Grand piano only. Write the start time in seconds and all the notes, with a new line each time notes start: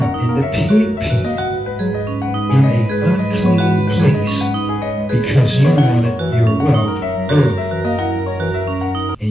0.02 F#5
0.29 A#4
0.42 E5
0.70 C#5
0.97 E5
1.25 D#5
1.38 F#5
1.66 B4
1.94 D#5
2.22 F#5
2.49 G#4
2.64 D#5
2.91 B4
3.19 D#5
3.46 C#5
3.60 F#5
3.87 B4
4.14 D#5
4.41 F#5
4.69 G#4
4.82 D#5
5.10 B4
5.37 D#5
5.64 C#5
5.78 F#5
6.05 C#5
6.32 E5
6.60 F#5
6.88 A#4
7.02 E5
7.30 C#5
7.57 E5
7.85 D#5
7.99 F#5
8.26 C#5
8.54 E5
8.81 F#5
9.09 A#4